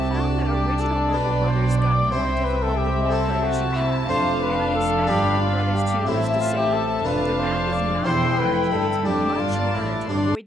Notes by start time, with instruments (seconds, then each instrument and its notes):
Already playing: double bass section C2, harpsichord C3 C4 E4, cello section C3, viola section C4, trumpet G4, violin section E5 A5
0.13 harpsichord A3 D4, viola section D4, trumpet F#4, violin section D5
0.47 trumpet G4
0.80 trumpet A4
1.13 double bass section B1, harpsichord B2 D4, cello section B2, trumpet B4, violin section G5
1.47 trumpet C5
1.79 trumpet D5
2.11 double bass section C2, cello section C3, harpsichord C3 C4 E4, viola section C4, trumpet C5, violin section E5
2.44 trumpet B4
2.62 trumpet A4
2.77 trumpet G4
3.10 harpsichord A3 C4 E4, trumpet A4, violin section A5
3.43 trumpet F#4
3.76 trumpet E4
4.09 double bass section F1, cello section F2, harpsichord F2 A3 D4 F4, viola section D4, trumpet C5, violin section F5
4.42 trumpet B4
4.75 trumpet A4
5.07 double bass section G1, harpsichord G2 B3 D4 F4, cello section G2, trumpet G4, violin section B5
5.41 trumpet F4
5.75 trumpet G4
6.06 double bass section A1, cello section A2, harpsichord A2 A3 C4 E4, viola section C4, trumpet E4, violin section E5 A5
6.41 trumpet F4
6.57 trumpet G4
6.73 trumpet A4
7.05 double bass section F1, cello section F2, harpsichord F2 A3 D4 F4, viola section D4, trumpet B4, violin section F5
7.39 trumpet C5
7.73 trumpet D5
8.04 double bass section E1, harpsichord E2 E4 G4, cello section E2, viola section E4, trumpet C5, violin section G5 C6
8.37 double bass section F1, harpsichord F2, cello section F2, trumpet B4
8.54 violin section B5
8.72 double bass section G1, harpsichord G2, cello section G2, trumpet A4
9.05 double bass section F1, harpsichord F2 A3 D4, cello section F2, viola section D4, trumpet G4, violin section D5 A5
9.39 double bass section G1, cello section G2, harpsichord G2, trumpet F4
9.74 double bass section A1, cello section A2, harpsichord A2, trumpet E4
10.09 double bass section G1, cello section G2, harpsichord G2 C4 D4, trumpet D4, viola section D4, violin section D5 C6